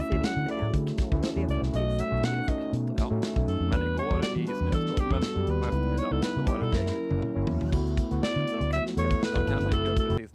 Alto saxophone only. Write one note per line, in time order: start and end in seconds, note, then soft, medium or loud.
0.00 0.26 E5 medium
0.25 0.49 F#5 medium
0.51 0.73 D5 medium
1.50 1.61 D5 medium
1.75 2.02 D#5 medium
2.00 2.26 E5 medium
2.25 2.50 F#5 medium
2.49 2.73 D#5 medium
3.48 3.74 A4 medium
3.73 3.98 B4 medium
3.99 4.22 C#5 medium
4.22 4.34 D5 medium
4.48 4.71 B4 medium
4.74 5.01 A4 medium
5.00 5.14 G4 medium
5.12 5.51 A4 medium
5.50 6.00 B4 medium
5.98 6.13 C#5 medium
6.12 6.23 A4 medium
6.23 6.46 B4 medium
6.48 6.64 G4 medium
6.62 6.76 A4 medium
6.74 7.48 A#4 medium
8.23 8.69 D5 medium
8.73 8.84 E5 loud
8.98 9.21 C#5 loud
9.24 9.69 B4 medium
9.73 9.96 A4 loud
9.99 10.18 A4 medium